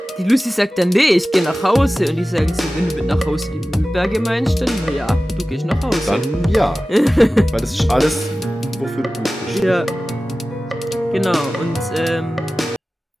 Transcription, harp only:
0, 0, Header, 1, 2, 480
1, 0, Start_track
1, 0, Tempo, 416667
1, 101, Time_signature, 4, 2, 24, 8
1, 14700, End_track
2, 0, Start_track
2, 0, Title_t, "Harp"
2, 0, Program_c, 0, 46
2, 0, Note_on_c, 0, 66, 80
2, 0, Note_on_c, 0, 68, 75
2, 0, Note_on_c, 0, 71, 84
2, 99, Note_on_c, 0, 75, 105
2, 581, Note_on_c, 0, 73, 75
2, 814, Note_off_c, 0, 71, 0
2, 819, Note_on_c, 0, 71, 83
2, 1300, Note_on_c, 0, 70, 80
2, 1369, Note_off_c, 0, 71, 0
2, 1469, Note_off_c, 0, 66, 0
2, 1521, Note_off_c, 0, 68, 0
2, 1540, Note_on_c, 0, 68, 89
2, 1776, Note_off_c, 0, 68, 0
2, 1781, Note_on_c, 0, 68, 72
2, 2015, Note_off_c, 0, 68, 0
2, 2020, Note_on_c, 0, 68, 105
2, 2154, Note_off_c, 0, 75, 0
2, 2502, Note_on_c, 0, 65, 94
2, 2740, Note_on_c, 0, 66, 79
2, 2784, Note_off_c, 0, 73, 0
2, 2809, Note_off_c, 0, 65, 0
2, 2977, Note_off_c, 0, 68, 0
2, 2981, Note_on_c, 0, 68, 88
2, 3218, Note_off_c, 0, 70, 0
2, 3222, Note_on_c, 0, 70, 80
2, 3463, Note_on_c, 0, 73, 76
2, 3937, Note_off_c, 0, 73, 0
2, 3941, Note_on_c, 0, 73, 104
2, 4423, Note_on_c, 0, 71, 90
2, 4492, Note_off_c, 0, 70, 0
2, 4662, Note_on_c, 0, 70, 76
2, 4731, Note_off_c, 0, 71, 0
2, 4897, Note_off_c, 0, 73, 0
2, 4902, Note_on_c, 0, 73, 84
2, 5143, Note_on_c, 0, 75, 89
2, 5377, Note_off_c, 0, 73, 0
2, 5381, Note_on_c, 0, 73, 85
2, 5547, Note_off_c, 0, 66, 0
2, 5600, Note_off_c, 0, 68, 0
2, 5861, Note_on_c, 0, 71, 96
2, 5930, Note_off_c, 0, 70, 0
2, 6342, Note_on_c, 0, 66, 81
2, 6581, Note_on_c, 0, 68, 76
2, 6821, Note_on_c, 0, 70, 95
2, 6890, Note_off_c, 0, 71, 0
2, 7060, Note_on_c, 0, 71, 87
2, 7129, Note_off_c, 0, 70, 0
2, 7198, Note_off_c, 0, 75, 0
2, 7301, Note_on_c, 0, 75, 83
2, 7584, Note_off_c, 0, 73, 0
2, 7777, Note_off_c, 0, 75, 0
2, 7782, Note_on_c, 0, 75, 104
2, 8260, Note_on_c, 0, 73, 72
2, 8496, Note_off_c, 0, 71, 0
2, 8500, Note_on_c, 0, 71, 85
2, 8980, Note_on_c, 0, 70, 80
2, 9050, Note_off_c, 0, 71, 0
2, 9149, Note_off_c, 0, 66, 0
2, 9201, Note_off_c, 0, 68, 0
2, 9219, Note_on_c, 0, 68, 90
2, 9456, Note_off_c, 0, 68, 0
2, 9461, Note_on_c, 0, 68, 73
2, 9694, Note_off_c, 0, 68, 0
2, 9699, Note_on_c, 0, 68, 103
2, 9836, Note_off_c, 0, 75, 0
2, 10180, Note_on_c, 0, 65, 98
2, 10420, Note_on_c, 0, 66, 80
2, 10463, Note_off_c, 0, 73, 0
2, 10489, Note_off_c, 0, 65, 0
2, 10654, Note_off_c, 0, 68, 0
2, 10659, Note_on_c, 0, 68, 88
2, 10896, Note_off_c, 0, 70, 0
2, 10900, Note_on_c, 0, 70, 81
2, 11143, Note_on_c, 0, 73, 79
2, 11615, Note_off_c, 0, 73, 0
2, 11620, Note_on_c, 0, 73, 103
2, 12101, Note_on_c, 0, 71, 88
2, 12170, Note_off_c, 0, 70, 0
2, 12342, Note_on_c, 0, 70, 81
2, 12411, Note_off_c, 0, 71, 0
2, 12577, Note_off_c, 0, 73, 0
2, 12582, Note_on_c, 0, 73, 80
2, 12821, Note_on_c, 0, 75, 87
2, 13058, Note_off_c, 0, 73, 0
2, 13062, Note_on_c, 0, 73, 83
2, 13227, Note_off_c, 0, 66, 0
2, 13278, Note_off_c, 0, 68, 0
2, 13540, Note_on_c, 0, 71, 101
2, 13609, Note_off_c, 0, 70, 0
2, 14021, Note_on_c, 0, 66, 83
2, 14259, Note_on_c, 0, 68, 76
2, 14501, Note_on_c, 0, 70, 95
2, 14570, Note_off_c, 0, 71, 0
2, 14700, Note_off_c, 0, 66, 0
2, 14700, Note_off_c, 0, 68, 0
2, 14700, Note_off_c, 0, 70, 0
2, 14700, Note_off_c, 0, 73, 0
2, 14700, Note_off_c, 0, 75, 0
2, 14700, End_track
0, 0, End_of_file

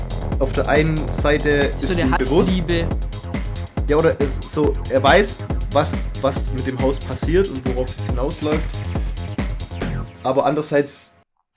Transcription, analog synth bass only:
0, 0, Header, 1, 2, 480
1, 0, Start_track
1, 0, Key_signature, -4, "minor"
1, 0, Tempo, 431655
1, 1315, Time_signature, 4, 2, 24, 8
1, 12487, End_track
2, 0, Start_track
2, 0, Title_t, "Analog synth bass"
2, 0, Program_c, 0, 38
2, 115, Note_on_c, 0, 29, 98
2, 212, Note_off_c, 0, 29, 0
2, 237, Note_on_c, 0, 27, 92
2, 331, Note_off_c, 0, 27, 0
2, 476, Note_on_c, 0, 29, 86
2, 571, Note_off_c, 0, 29, 0
2, 595, Note_on_c, 0, 29, 97
2, 692, Note_off_c, 0, 29, 0
2, 717, Note_on_c, 0, 29, 90
2, 811, Note_off_c, 0, 29, 0
2, 957, Note_on_c, 0, 27, 90
2, 1051, Note_off_c, 0, 27, 0
2, 1075, Note_on_c, 0, 29, 100
2, 1172, Note_off_c, 0, 29, 0
2, 1197, Note_on_c, 0, 29, 94
2, 1291, Note_off_c, 0, 29, 0
2, 1437, Note_on_c, 0, 29, 83
2, 1531, Note_off_c, 0, 29, 0
2, 1556, Note_on_c, 0, 29, 97
2, 1652, Note_off_c, 0, 29, 0
2, 1677, Note_on_c, 0, 29, 91
2, 1771, Note_off_c, 0, 29, 0
2, 1917, Note_on_c, 0, 29, 87
2, 2011, Note_off_c, 0, 29, 0
2, 2035, Note_on_c, 0, 29, 97
2, 2132, Note_off_c, 0, 29, 0
2, 2157, Note_on_c, 0, 27, 94
2, 2251, Note_off_c, 0, 27, 0
2, 2397, Note_on_c, 0, 29, 91
2, 2491, Note_off_c, 0, 29, 0
2, 2515, Note_on_c, 0, 29, 103
2, 2612, Note_off_c, 0, 29, 0
2, 2637, Note_on_c, 0, 29, 95
2, 2731, Note_off_c, 0, 29, 0
2, 2877, Note_on_c, 0, 29, 86
2, 2971, Note_off_c, 0, 29, 0
2, 2995, Note_on_c, 0, 29, 99
2, 3092, Note_off_c, 0, 29, 0
2, 3118, Note_on_c, 0, 29, 92
2, 3211, Note_off_c, 0, 29, 0
2, 10916, Note_on_c, 0, 29, 99
2, 11139, Note_off_c, 0, 29, 0
2, 12487, End_track
0, 0, End_of_file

